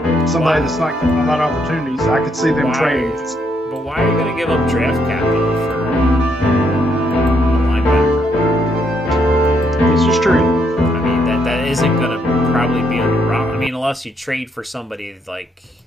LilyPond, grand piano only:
\new Staff \with { instrumentName = "Grand piano" } { \clef bass \time 4/4 \key a \minor \tempo 4 = 123 << { <e, e b d' gis'>8 r8 <b,, b, e b d' gis'>8 r8 <e, e b d' gis'>8 r8 <b,, b, e b d' gis'>8 r8 | <a,, a, e a c' a'>8 r8 <e,, e, e a c' a'>8 r2 r8 | <a,, a, e a c' g'>8 r8 <e,, e, e a c' g'>4. <a,, a, e a c' g'>4. | <c, c e b c' g'>8 r8 <g,, g, e b c' g'>4. <c, c e b c' g'>4. |
<d, d f c' d' a'>8 r8 <a,, a, f c' d' a'>4. <d, d f c' d' a'>4. | <e, e a c' a'>8 r8 <e, e a c' a'>8 r8 <e, e gis b gis'>8 <b,, b, e gis b gis'>4. | <a,, a, e a c' g'>8 r8 <e,, e, e a c' g'>4. <a,, a, e a c' g'>4. | } \\ { r1 | r1 | r2. r8 r32 a,,32 bes,,32 b,,32 | r1 |
r1 | r1 | r2. r8 r32 gis,,32 a,,32 r32 | } >> }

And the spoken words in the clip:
somebody Why- that's not getting a lot of opportunities. I could see them why- trading. But why are you going to give up draft capital for a linebacker? This is true. I mean, that that isn't going to probably be on your rock. I mean, unless you trade for somebody like